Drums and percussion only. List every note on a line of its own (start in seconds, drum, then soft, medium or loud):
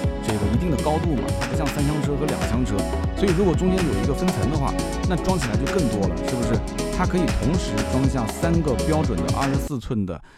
0.04 kick loud
0.04 high conga medium
0.28 open hi-hat medium
0.28 muted conga soft
0.28 djembe slap loud
0.28 djembe tone medium
0.42 high conga medium
0.54 kick loud
0.54 low conga medium
0.67 muted conga soft
0.67 djembe tone medium
0.79 open hi-hat medium
0.79 high conga loud
1.04 kick loud
1.04 muted conga soft
1.18 djembe tone medium
1.28 kick medium
1.28 open hi-hat medium
1.28 low conga medium
1.42 clap medium
1.42 muted conga soft
1.54 kick loud
1.54 djembe tone medium
1.67 clap medium
1.78 open hi-hat medium
1.78 high conga medium
1.91 muted conga soft
2.03 kick loud
2.03 high conga loud
2.03 djembe tone medium
2.27 open hi-hat medium
2.27 muted conga soft
2.27 djembe slap loud
2.27 high conga medium
2.42 clap medium
2.42 djembe tone medium
2.42 high conga medium
2.54 kick loud
2.54 low conga medium
2.67 muted conga soft
2.78 open hi-hat medium
2.78 high conga loud
2.93 djembe tone medium
3.04 kick loud
3.04 muted conga soft
3.28 kick medium
3.28 clap medium
3.28 open hi-hat medium
3.28 djembe slap medium
3.28 djembe tone medium
3.28 low conga medium
3.43 muted conga soft
3.54 kick loud
3.78 clap medium
3.78 open hi-hat medium
3.78 djembe tone medium
3.78 low conga medium
3.93 open hi-hat soft
3.93 muted conga medium
4.04 kick loud
4.04 high conga medium
4.04 maracas medium
4.18 maracas soft
4.28 open hi-hat medium
4.28 djembe slap loud
4.28 muted conga medium
4.28 djembe tone medium
4.28 maracas medium
4.42 closed hi-hat medium
4.42 high conga medium
4.42 maracas soft
4.54 kick loud
4.54 low conga medium
4.54 maracas medium
4.67 closed hi-hat soft
4.67 muted conga soft
4.67 maracas soft
4.79 open hi-hat medium
4.79 high conga medium
4.79 djembe tone medium
4.79 maracas medium
4.93 closed hi-hat medium
4.93 maracas soft
5.03 kick loud
5.03 muted conga soft
5.03 maracas medium
5.18 closed hi-hat soft
5.18 djembe tone medium
5.29 kick medium
5.29 open hi-hat medium
5.29 low conga medium
5.29 maracas medium
5.43 clap medium
5.43 closed hi-hat medium
5.43 muted conga soft
5.43 maracas soft
5.53 kick loud
5.53 maracas medium
5.68 clap medium
5.68 closed hi-hat soft
5.68 djembe tone medium
5.78 open hi-hat medium
5.78 high conga medium
5.78 maracas medium
5.91 closed hi-hat medium
5.91 muted conga soft
5.91 maracas soft
6.02 kick loud
6.02 high conga medium
6.02 djembe tone medium
6.02 maracas soft
6.17 maracas soft
6.28 open hi-hat medium
6.28 djembe slap loud
6.28 muted conga soft
6.28 maracas medium
6.42 closed hi-hat medium
6.42 high conga medium
6.42 maracas soft
6.53 kick loud
6.53 djembe tone medium
6.53 low conga medium
6.53 maracas soft
6.67 closed hi-hat soft
6.67 muted conga soft
6.67 maracas soft
6.78 open hi-hat medium
6.78 high conga medium
6.78 maracas medium
6.93 closed hi-hat medium
6.93 djembe tone medium
6.93 maracas soft
7.04 kick loud
7.04 muted conga medium
7.04 maracas medium
7.17 closed hi-hat soft
7.17 maracas soft
7.29 kick medium
7.29 clap medium
7.29 open hi-hat medium
7.29 djembe slap medium
7.29 low conga medium
7.29 maracas medium
7.42 closed hi-hat medium
7.42 muted conga soft
7.42 djembe tone medium
7.42 maracas soft
7.54 kick loud
7.54 maracas soft
7.67 closed hi-hat soft
7.78 clap medium
7.78 open hi-hat medium
7.78 djembe tone medium
7.78 low conga medium
7.78 maracas medium
7.92 open hi-hat soft
7.92 muted conga medium
7.92 maracas soft
8.03 kick loud
8.03 high conga medium
8.03 maracas soft
8.17 maracas soft
8.29 open hi-hat medium
8.29 djembe slap loud
8.29 muted conga medium
8.29 djembe tone medium
8.29 maracas medium
8.42 closed hi-hat medium
8.42 high conga medium
8.42 maracas soft
8.53 kick loud
8.53 low conga medium
8.53 maracas soft
8.68 closed hi-hat soft
8.68 muted conga soft
8.68 djembe tone medium
8.68 maracas soft
8.79 open hi-hat medium
8.79 high conga loud
8.79 maracas medium
8.93 closed hi-hat medium
8.93 maracas soft
9.03 kick loud
9.03 muted conga medium
9.03 maracas soft
9.18 closed hi-hat soft
9.18 djembe tone medium
9.28 kick medium
9.28 open hi-hat medium
9.28 low conga medium
9.28 maracas medium
9.42 clap medium
9.42 closed hi-hat medium
9.42 muted conga soft
9.42 maracas soft
9.54 kick loud
9.54 djembe tone medium
9.54 maracas soft